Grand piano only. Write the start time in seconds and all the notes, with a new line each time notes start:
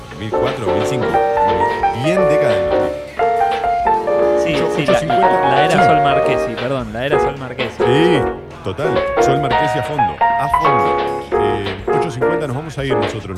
0.32 F#3 C4 D4 A4
0.66 F#3 C4 D4 A4
1.01 G3 A#3 F4 A#4
1.14 A#4 D5 G5
1.37 A5
1.47 G3 A#3 F4 A4
1.60 A#5
1.83 G5
2.04 D#5
2.17 F#4 A4 D5
2.71 D#3 C4 D4 F#4
3.19 A4 A#4 F5
3.40 G5
3.63 F5
3.85 G3 A#3 F4 A4 A5
4.07 F4 G#4 D5
4.19 F3 A#3 D4 G#4
4.54 F3 A#3 D4 G#4
4.88 D5
5.10 F5
5.22 D#3 A#3 C#4 F#4 C#5 F#5 A#5
5.44 G#5
5.56 F#5
5.78 A#4 C#5 F5
6.11 G4 A#4 D#5
6.24 D#3 A#3 C#4 G4
7.12 F#3 A#3 B3 G#4
7.80 F#3 A#3 B3 G#4
8.14 E3 A#3 C#4 F#4
8.83 E3 A#3 C#4 F#4
8.96 C#5
9.17 D#3 A#3 B3 F4 A#4 F5
9.52 D#5 F#5 A#5
9.99 G#5
10.21 F5 A#5
10.53 B5
10.65 F3 B3 C#4 G#4 F5 G#5 C#6
11.32 F#3 A#3 F4 G#4
11.87 F#3 A#3 F4 G#4
12.21 F3 A#3 D4 A#4
12.89 F3 A#3 D4 G#4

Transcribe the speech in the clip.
2004, 2005. mi- Bien década del 2000. Sí, Ocho- sí, la, 8.50. la era Sí. Sol Marquesi, perdón, la era Sol Marquesi. Sí, total. Sol Marquesi a fondo, a fondo. Eh, 8.50 nos vamos a ir nosotros.